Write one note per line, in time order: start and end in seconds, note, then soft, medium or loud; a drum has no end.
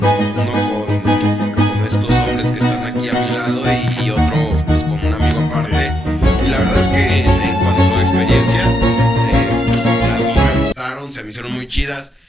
0.01 0.12 G#2 medium
0.01 0.09 G#2 medium
0.01 0.12 G#3 medium
0.01 0.18 B3 medium
0.01 0.18 D#4 medium
0.01 0.18 B4 medium
0.01 0.18 G#5 medium
0.18 0.26 G#2 medium
0.18 0.29 G#3 medium
0.18 0.26 B3 medium
0.18 0.26 D#4 medium
0.18 0.29 D#4 medium
0.18 0.27 G#4 soft
0.18 0.27 D#5 soft
0.35 0.46 G#2 medium
0.35 0.44 G#2 medium
0.35 0.46 B3 medium
0.35 0.43 B3 medium
0.35 0.43 D#4 soft
0.35 0.44 D#4 soft
0.35 0.44 B4 soft
0.52 0.64 G#2 medium
0.52 0.61 G#2 medium
0.52 0.64 G#3 medium
0.52 0.69 B3 medium
0.52 0.69 D#4 medium
0.52 0.70 B4 medium
0.52 0.69 G#5 medium
0.70 0.81 G#3 medium
0.87 0.98 G#2 medium
0.87 0.95 G#2 soft
0.87 0.94 B3 soft
0.87 0.95 D#4 medium
0.87 0.96 D#4 soft
0.87 0.98 G#4 medium
0.87 0.96 B4 medium
1.04 1.16 G#2 medium
1.04 1.12 G#2 medium
1.04 1.15 G#3 medium
1.04 1.20 B3 medium
1.04 1.20 D#4 medium
1.04 1.22 B4 medium
1.04 1.22 G#5 medium
1.21 1.29 G#2 medium
1.21 1.33 G#3 medium
1.21 1.29 B3 soft
1.21 1.29 D#4 soft
1.21 1.33 D#4 medium
1.21 1.31 G#4 soft
1.21 1.31 D#5 soft
1.39 1.47 G#2 medium
1.39 1.50 G#3 medium
1.39 1.46 B3 medium
1.39 1.46 D#4 medium
1.39 1.50 D#4 medium
1.39 1.48 D#4 soft
1.39 1.48 B4 soft
1.56 1.64 G#2 medium
1.56 1.68 G#2 medium
1.56 1.68 G#3 medium
1.56 1.73 B3 medium
1.56 1.73 D#4 medium
1.56 1.74 B4 medium
1.56 1.74 G#5 medium
1.75 1.85 G#2 medium
1.91 1.98 G#2 soft
1.91 2.02 G#2 medium
1.91 1.98 B3 medium
1.91 2.02 B3 medium
1.91 1.98 D#4 soft
1.91 2.00 D#4 soft
1.91 2.00 B4 soft
2.08 2.16 B2 medium
2.08 2.19 B2 medium
2.08 2.24 B3 medium
2.08 2.19 B3 medium
2.08 2.24 D#4 medium
2.08 2.25 F#4 medium
2.08 2.25 F#5 medium
2.08 taiko medium
2.26 2.33 B2 soft
2.26 2.33 B3 soft
2.26 2.37 B3 medium
2.26 2.33 D#4 soft
2.26 2.37 F#4 soft
2.26 2.34 D#5 soft
2.43 2.53 B2 medium
2.43 2.51 B2 soft
2.43 2.50 B3 soft
2.43 2.51 B3 soft
2.43 2.50 D#4 soft
2.43 2.54 D#4 medium
2.43 2.51 B4 soft
2.60 2.71 B2 medium
2.60 2.68 B2 medium
2.60 2.76 B3 medium
2.60 2.71 B3 medium
2.60 2.76 D#4 medium
2.60 2.77 F#4 soft
2.60 2.77 F#5 medium
2.78 2.88 B3 medium
2.95 3.02 B2 soft
2.95 3.06 B2 medium
2.95 3.02 B3 soft
2.95 3.03 B3 soft
2.95 3.02 D#4 soft
2.95 3.06 B4 medium
2.95 3.03 B4 soft
3.12 3.23 B2 medium
3.12 3.19 B2 medium
3.12 3.28 B3 medium
3.12 3.23 B3 medium
3.12 3.28 D#4 medium
3.12 3.29 F#4 medium
3.12 3.28 F#5 soft
3.29 3.36 B2 soft
3.29 3.36 B3 soft
3.29 3.41 B3 medium
3.29 3.36 D#4 soft
3.29 3.40 F#4 medium
3.29 3.36 D#5 soft
3.46 3.54 B2 soft
3.46 3.53 B3 soft
3.46 3.54 B3 soft
3.46 3.58 B3 medium
3.46 3.54 D#4 soft
3.46 3.57 F#4 soft
3.46 3.53 B4 soft
3.64 3.71 B2 soft
3.64 3.75 B2 medium
3.64 3.80 B3 soft
3.64 3.75 B3 medium
3.64 3.80 D#4 medium
3.64 3.80 F#4 medium
3.64 3.80 F#5 medium
3.64 taiko soft
3.83 3.93 B2 soft
3.98 4.05 B2 soft
3.98 4.10 B2 medium
3.98 4.05 B3 soft
3.98 4.05 D#4 soft
3.98 4.09 D#4 soft
3.98 4.05 B4 soft
4.15 4.27 D#2 medium
4.15 4.26 D#3 medium
4.15 4.23 D#3 soft
4.15 4.32 A#3 medium
4.15 4.32 D#4 soft
4.15 4.31 F#4 soft
4.15 4.31 F#5 soft
4.32 4.40 D#3 soft
4.32 4.44 D#3 soft
4.32 4.40 A#3 soft
4.32 4.43 A#3 soft
4.32 4.39 D#4 soft
4.32 4.40 D#4 soft
4.32 4.40 D#5 soft
4.50 4.61 D#2 medium
4.50 4.57 D#3 soft
4.50 4.61 F#3 soft
4.50 4.57 A#3 soft
4.50 4.57 D#4 soft
4.50 4.57 A#4 soft
4.67 4.78 D#2 medium
4.67 4.78 D#3 medium
4.67 4.75 D#3 soft
4.67 4.84 A#3 soft
4.67 4.83 D#4 soft
4.67 4.83 F#4 soft
4.67 4.83 F#5 soft
4.86 4.96 D#3 medium
5.02 5.13 D#2 medium
5.02 5.09 D#3 soft
5.02 5.09 A#3 soft
5.02 5.10 A#3 soft
5.02 5.09 D#4 soft
5.02 5.12 D#4 medium
5.02 5.10 A#4 soft
5.19 5.30 D#2 medium
5.19 5.30 D#3 medium
5.19 5.26 D#3 soft
5.19 5.35 A#3 soft
5.19 5.35 D#4 soft
5.19 5.36 F#4 soft
5.19 5.36 F#5 soft
5.37 5.44 D#3 soft
5.37 5.47 D#3 medium
5.37 5.47 A#3 soft
5.37 5.44 A#3 soft
5.37 5.44 D#4 soft
5.37 5.45 D#4 soft
5.37 5.45 D#5 soft
5.54 5.61 D#3 soft
5.54 5.65 D#3 medium
5.54 5.61 A#3 soft
5.54 5.64 A#3 medium
5.54 5.62 A#3 soft
5.54 5.61 D#4 soft
5.54 5.62 A#4 soft
5.71 5.82 D#2 medium
5.71 5.78 D#3 soft
5.71 5.81 D#3 medium
5.71 5.87 A#3 soft
5.71 5.87 D#4 soft
5.71 5.88 F#4 soft
5.71 5.88 F#5 soft
5.89 5.99 D#2 medium
6.05 6.16 D#2 medium
6.05 6.13 D#3 soft
6.05 6.16 F#3 soft
6.05 6.12 A#3 soft
6.05 6.13 A#3 soft
6.05 6.12 D#4 soft
6.05 6.13 A#4 soft
6.22 6.29 F#1 medium
6.22 6.30 F#2 medium
6.22 6.34 F#2 medium
6.22 6.38 F#3 medium
6.22 6.33 F#3 medium
6.22 8.26 A3 medium
6.22 6.39 C#4 medium
6.22 10.33 C#4 medium
6.22 6.39 A4 medium
6.22 6.39 C#5 medium
6.22 7.22 F#5 medium
6.22 taiko medium
6.22 impact medium
6.39 6.47 F#2 soft
6.39 6.51 F#2 medium
6.39 6.47 F#3 soft
6.39 6.47 C#4 soft
6.39 6.46 F#4 soft
6.39 6.51 F#4 medium
6.57 6.64 F#1 medium
6.57 6.64 F#2 soft
6.57 6.64 F#3 soft
6.57 6.68 F#3 medium
6.57 6.64 C#4 soft
6.57 6.68 C#4 medium
6.57 6.64 F#4 soft
6.57 6.64 A4 soft
6.74 6.85 F#2 medium
6.74 6.82 F#2 medium
6.74 6.90 F#3 medium
6.74 6.85 F#3 medium
6.74 6.90 C#4 medium
6.74 6.90 A4 soft
6.74 6.90 C#5 soft
6.74 taiko medium
6.91 6.99 F#1 soft
6.91 6.98 F#2 soft
6.91 7.03 F#2 medium
6.91 6.98 F#3 soft
6.91 7.03 A3 medium
6.91 6.98 C#4 soft
6.91 6.99 C#4 soft
6.91 6.99 F#4 soft
7.08 7.16 F#2 soft
7.08 7.20 F#2 medium
7.08 7.15 F#3 soft
7.08 7.20 A3 soft
7.08 7.15 C#4 soft
7.08 7.16 F#4 soft
7.08 7.15 A4 soft
7.25 7.33 F#1 medium
7.25 7.33 F#2 medium
7.25 7.37 F#2 medium
7.25 7.41 F#3 medium
7.25 7.37 F#3 medium
7.25 7.41 C#4 medium
7.25 7.42 A4 medium
7.25 7.42 C#5 medium
7.25 8.27 A5 medium
7.25 taiko medium
7.42 7.51 F#2 soft
7.42 7.50 F#3 soft
7.42 7.54 F#3 medium
7.42 7.50 C#4 soft
7.42 7.54 C#4 medium
7.42 7.49 F#4 soft
7.60 7.67 F#1 soft
7.60 7.68 F#2 soft
7.60 7.72 F#2 medium
7.60 7.67 F#3 soft
7.60 7.67 C#4 medium
7.60 7.67 F#4 soft
7.60 7.71 F#4 medium
7.60 7.67 A4 soft
7.77 7.88 F#2 medium
7.77 7.85 F#2 medium
7.77 7.93 F#3 medium
7.77 7.88 F#3 medium
7.77 7.93 C#4 medium
7.77 7.93 A4 medium
7.77 7.93 C#5 medium
7.94 8.02 F#1 soft
7.94 8.06 F#2 medium
7.94 8.02 F#2 soft
7.94 8.01 F#3 soft
7.94 8.01 C#4 soft
7.94 8.02 C#4 medium
7.94 8.06 F#4 medium
7.94 8.03 F#4 soft
8.12 8.19 F#2 soft
8.12 8.19 F#3 soft
8.12 8.23 F#3 medium
8.12 8.19 C#4 soft
8.12 8.23 C#4 medium
8.12 8.20 F#4 soft
8.12 8.20 A4 soft
8.29 8.36 A#1 medium
8.29 8.40 A#2 medium
8.29 8.37 A#2 medium
8.29 8.45 F3 medium
8.29 8.40 A#3 medium
8.29 10.33 A#3 medium
8.29 8.45 C#4 medium
8.29 8.46 A#4 medium
8.29 8.46 C#5 medium
8.29 9.31 A#5 medium
8.29 taiko medium
8.46 8.53 A#2 soft
8.46 8.58 A#2 medium
8.46 8.53 F3 soft
8.46 8.53 C#4 soft
8.46 8.54 C#4 soft
8.46 8.53 F4 soft
8.46 8.58 A#4 soft
8.64 8.71 A#1 soft
8.64 8.71 A#2 soft
8.64 8.71 F3 soft
8.64 8.75 A#3 medium
8.64 8.71 C#4 soft
8.64 8.71 F4 soft
8.64 8.75 F4 medium
8.64 8.71 A#4 soft
8.80 8.88 A#2 medium
8.80 8.92 A#2 medium
8.80 8.97 F3 soft
8.80 8.92 A#3 medium
8.80 8.97 C#4 medium
8.80 8.97 A#4 medium
8.80 8.97 C#5 medium
8.80 taiko medium
8.97 9.05 A#1 soft
8.97 9.05 A#2 soft
8.97 9.09 A#2 medium
8.97 9.05 F3 soft
8.97 9.04 C#4 soft
8.97 9.05 C#4 soft
8.97 9.09 C#4 medium
8.97 9.04 F4 soft
9.14 9.22 A#2 soft
9.14 9.27 A#2 medium
9.14 9.23 F3 soft
9.14 9.23 C#4 soft
9.14 9.27 C#4 medium
9.14 9.22 F4 soft
9.14 9.22 A#4 soft
9.32 9.39 A#1 medium
9.32 9.39 A#2 medium
9.32 9.44 A#2 medium
9.32 9.49 F3 medium
9.32 9.44 A#3 medium
9.32 9.49 C#4 medium
9.32 9.48 A#4 medium
9.32 9.48 C#5 medium
9.32 10.34 F5 medium
9.32 taiko medium
9.49 9.57 A#2 soft
9.49 9.57 F3 soft
9.49 9.61 A#3 medium
9.49 9.56 C#4 soft
9.49 9.57 C#4 soft
9.49 9.56 F4 soft
9.49 9.61 F4 medium
9.66 9.74 A#1 soft
9.66 9.74 A#2 soft
9.66 9.78 A#2 medium
9.66 9.74 F3 soft
9.66 9.75 C#4 soft
9.66 9.73 F4 soft
9.66 9.74 A#4 medium
9.66 9.78 A#4 medium
9.84 9.91 A#2 medium
9.84 9.95 A#2 medium
9.84 10.01 F3 soft
9.84 9.95 A#3 medium
9.84 10.01 C#4 medium
9.84 10.00 A#4 medium
9.84 10.00 C#5 medium
10.01 10.08 A#1 soft
10.01 10.09 A#2 soft
10.01 10.12 A#2 medium
10.01 10.09 F3 soft
10.01 10.08 C#4 medium
10.01 10.10 C#4 soft
10.01 10.08 F4 medium
10.01 10.13 A#4 medium
10.18 10.26 A#2 soft
10.18 10.27 F3 soft
10.18 10.29 A#3 medium
10.18 10.26 C#4 soft
10.18 10.25 F4 soft
10.18 10.30 F4 medium
10.18 10.25 A#4 soft
10.35 10.43 C#2 medium
10.35 10.47 C#2 medium
10.35 10.43 C#3 medium
10.35 10.47 C#3 medium
10.35 10.53 E3 medium
10.35 10.72 G#3 medium
10.35 10.72 C#4 medium
10.35 10.53 E4 medium
10.35 10.52 G#4 medium
10.35 10.52 C#5 medium
10.35 10.72 E5 medium
10.35 taiko medium
10.53 10.64 C#2 medium
10.53 10.60 C#3 soft
10.53 10.61 E3 soft
10.53 10.60 C#4 soft
10.53 10.64 C#4 medium
10.53 10.60 E4 soft
10.53 10.61 E4 soft